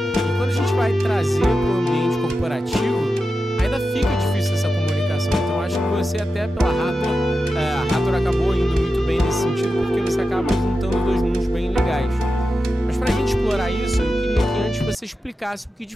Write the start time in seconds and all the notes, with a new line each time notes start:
Already playing: A2 B3 F4 A#4 A5
0.14 G2 B3 F4 A4, snare, ride
0.56 G3 B3 F4 A4, ride
0.60 G4
1.00 ride
1.41 B2 G3 B3 F4 A4, kick, ride
1.48 F4
1.86 B3 F4 A4, ride
2.30 ride
2.72 A2 B3 F4 G4 A4, snare, ride
3.17 ride
3.21 A4
3.59 kick, ride
3.64 B4
4.02 G2 G3 B3 F4 A4, kick, ride
4.07 D5
4.46 ride
4.88 ride
5.31 F2 B3 F4 A4, snare, ride
5.73 G3 B3 F4 A4, ride
6.18 ride
6.59 D2 F#3 G3 B3 F4 A4, kick, ride
6.65 B4
7.02 B3 F4 A4, ride
7.06 F4 A4 B4
7.47 ride
7.51 A4
7.89 B1 B3 F4 A4, snare, ride
7.95 G4
8.32 ride
8.76 kick, ride
9.18 A1 G3 B3 F4 A4, kick, ride
9.63 ride
10.06 ride
10.46 G1 B3 F4 A4, ride
10.51 snare
10.90 G3 B3 F4 A4, ride
11.35 ride
11.76 B1 G3 B3 F4 A4, kick, ride
11.81 A3 B3 F4
12.20 B3 F4 A4, ride
12.65 ride
13.05 G1 B3 F4 A4, snare, ride
13.12 G4
13.51 ride
13.56 A4
13.93 kick, ride
13.99 B4
14.36 A1 G3 B3 F4 A4, kick, snare
14.43 D5
14.80 high tom